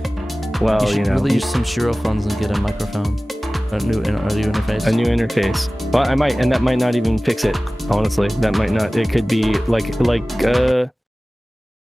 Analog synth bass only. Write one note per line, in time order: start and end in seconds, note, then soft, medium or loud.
0.00 0.14 D2 medium
0.18 0.51 D2 medium
0.55 0.89 D1 loud
1.05 1.15 D2 loud
1.43 1.76 D2 loud
1.80 2.14 D2 medium
2.18 2.51 D2 loud
2.55 2.89 D1 loud
3.05 3.15 C2 loud
3.43 3.76 C2 loud
3.80 4.14 C2 medium
4.18 4.51 C2 loud
4.55 4.89 G1 loud
5.05 5.15 C2 loud
5.43 5.76 C2 loud
5.80 6.14 C2 medium
6.18 6.51 C2 loud
6.55 6.65 G1 medium
7.05 7.15 F1 loud
7.43 7.76 F1 loud
7.80 8.14 F1 medium
8.18 8.51 F1 loud
8.55 8.89 F2 loud
9.05 9.15 F1 loud
9.43 9.76 F1 loud
9.80 10.14 F1 medium
10.18 10.51 F1 loud
10.55 10.72 F2 loud